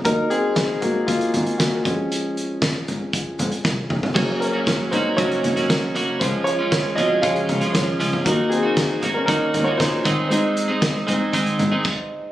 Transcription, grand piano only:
<<
  \new Staff \with { instrumentName = "Grand piano" } { \time 4/4 \key des \major \tempo 4 = 117 bes'8 <c' aes'>4 <bes ges'>8 <bes f'>4 <bes ges'>8 aes'8~ | aes'2~ aes'8 r4. | aes'8 <des' bes'>4 <ees' c''>8 <ges' des''>4 <des' bes'>8 r8 | <f' c''>8 <f' des''>4 <ges' ees''>8 <aes' f''>4 <f' des''>8 r8 |
ges'8 <c' aes'>4~ <c' aes'>16 <des' bes'>16 <ees' bes'>8. <f' des''>16 <ees' c''>4 | c''2.~ c''8 r8 | }
  \new Staff \with { instrumentName = "Grand piano" } { \time 4/4 \key des \major <ges bes ees'>8 r2. <f aes des'>8~ | <f aes des'>2.~ <f aes des'>8 r8 | <ges bes des'>8 r2. r8 | <f aes des'>8 r4. <f aes des'>8 r4. |
<ges bes ees'>8 r2. r8 | <aes c' ees'>4. <aes c' ees'>8 r2 | }
>>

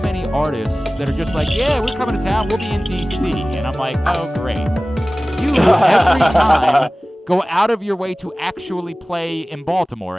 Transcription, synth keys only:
\new Staff \with { instrumentName = "Synth keys" } { \time 4/4 \key d \lydian \tempo 4 = 146 fis,8 a8 cis'8 cis'8 fis,8 a8 fis4 | fis,8 a8 cis'8 cis'8 fis,8 a8 fis4 | d8 d'8 d''8 d''8 d8 d'8 a4 | d8 d'8 d''8 d''8 d8 d'8 a4 |
r1 | r1 | }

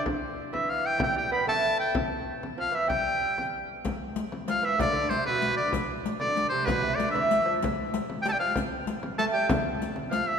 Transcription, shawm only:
\new Staff \with { instrumentName = "Shawm" } { \time 6/8 \key g \mixolydian \tempo 4. = 127 r4. e''8 f''8 g''8 | g''8 g''8 b''8 a''4 g''8 | r2 f''8 e''8 | g''2 r4 |
r2 f''8 e''8 | d''4 c''8 b'4 d''8 | r4. d''4 c''8 | b'4 d''8 e''4. |
r2 g''32 a''32 g''16 f''8 | r2 a''8 g''8 | r2 f''8 e''8 | }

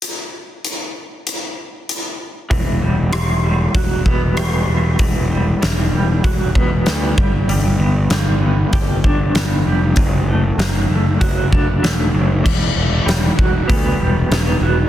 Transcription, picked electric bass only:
\new Staff \with { instrumentName = "Picked electric bass" } { \clef bass \time 4/4 \key e \minor \tempo 4 = 96 r1 | e,,8 e,,8 e,,4 e,,8 e,,8 e,,8 e,,8 | e,,4 e,,8 e,,8 r8 e,,8 d,8 g,,8 | g,,8 g,,8 g,,4 g,,8 g,,8 g,,8 f,,8 |
fis,,4 fis,,8 fis,,8 fis,,8 fis,,8 e,,8 fis,,8 | e,,8 e,,8 e,,8 e,,8 d,8 e,,8 e,,8 e,,8 | }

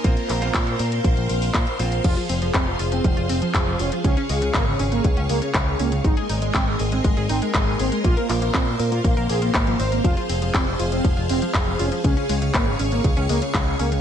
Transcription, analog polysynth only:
\new Staff \with { instrumentName = "Analog polysynth" } { \clef bass \time 4/4 \key f \minor \tempo 4 = 120 r1 | f'16 f16 f16 f16 c'16 f16 f16 c'16 f16 f16 c'16 f16 f16 f16 des'16 f16 | des'16 des16 des16 des16 bes16 des16 des16 bes16 des16 des16 bes16 des16 des16 des16 bes16 des16 | ees'16 aes16 aes16 aes16 c'16 aes16 aes16 c'16 aes16 aes16 c'16 aes16 aes16 aes16 c'16 aes16 |
f'16 bes16 bes16 bes16 c'16 bes16 bes16 f'16 bes16 bes16 aes'16 bes16 bes16 bes16 c''16 bes16 | f'16 f16 f16 f16 c'16 f16 f16 c'16 f16 f16 c'16 f16 f16 f16 des'16 f16 | des'16 des16 des16 des16 bes16 des16 des16 bes16 des16 des16 bes16 des16 des16 des16 bes16 des16 | }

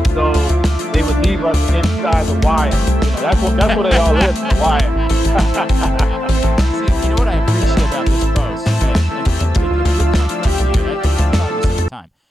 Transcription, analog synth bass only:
\new Staff \with { instrumentName = "Analog synth bass" } { \clef bass \time 4/4 \key d \minor \tempo 4 = 101 d,16 d,16 d,16 d,16 d,16 r16 d,16 c,16 d,16 r16 d,16 d,16 f,16 r16 f,16 f,16 | c,16 c,16 g,,16 c,16 c,16 r16 c,16 c,16 g,,16 r16 bes,,16 c,16 c,16 r16 c,16 bes,,16 | a,,16 a,,16 a,,16 a,,16 a,,16 r16 a,,16 g,,16 a,,16 r16 a,,16 a,,16 c,16 r16 c,16 c,16 | a,,16 a,,16 a,16 a,,16 a,,16 r16 a,,16 a,,16 a,16 r16 a,16 a,,16 e,16 r16 e,16 e,16 |
d,16 d,16 d,16 d,16 d,16 r16 d,16 c,16 d,16 r16 d,16 d,16 f,16 r16 f,16 f,16 | }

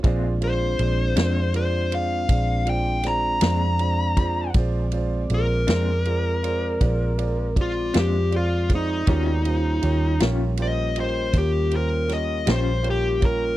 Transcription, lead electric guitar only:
\new Staff \with { instrumentName = "Lead electric guitar" } { \time 12/8 \key bes \mixolydian \tempo 4. = 53 r8 c''4. c''8 f''4 g''8 bes''2 | r4 bes'2. f'8 g'8 f'8 ees'8~ | ees'4. r8 ees''8 c''8 g'8 bes'8 ees''8 c''8 g'8 bes'8 | }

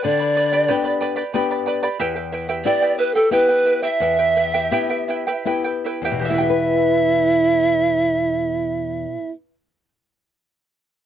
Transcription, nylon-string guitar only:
\new Staff \with { instrumentName = "Nylon-string guitar" } { \time 3/4 \key e \minor \tempo 4 = 81 d4 <b d' g'>4 <b d' g'>4 | e,4 <b e' g'>4 <b e' g'>4 | e,4 <b e' g'>4 <b e' g'>4 | <e, b, e b g' b'>2.~ |
<e, b, e b g' b'>2. | }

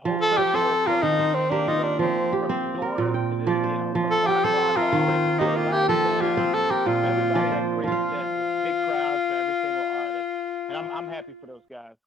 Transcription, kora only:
<<
  \new Staff \with { instrumentName = "Kora" } { \time 12/8 \key f \mixolydian \tempo 4. = 123 r4 g'8 c''4 bes'4 c''4 g'8 f'4~ | f'8 r8 g'8 c''4 bes'4 g''4 d''8 c''4~ | c''8 r8 g'8 c''4 bes'4 c''4 g'4. | r4 g'8 c''4 bes'4 g''4 d''8 c''4~ |
c''8 r1 r4. | r1. | }
  \new Staff \with { instrumentName = "Kora" } { \clef bass \time 12/8 \key f \mixolydian f4 r8 c'4 r8 ees4 r8 bes4 r8 | f4 r8 c'4 r8 bes,4 r8 f4 r8 | f4 r8 c'4 r8 ees4 r8 bes4 r8 | f4 r8 c'4 r8 bes,4 r8 f4 r8 |
<f f' f''>1.~ | <f f' f''>1. | }
>>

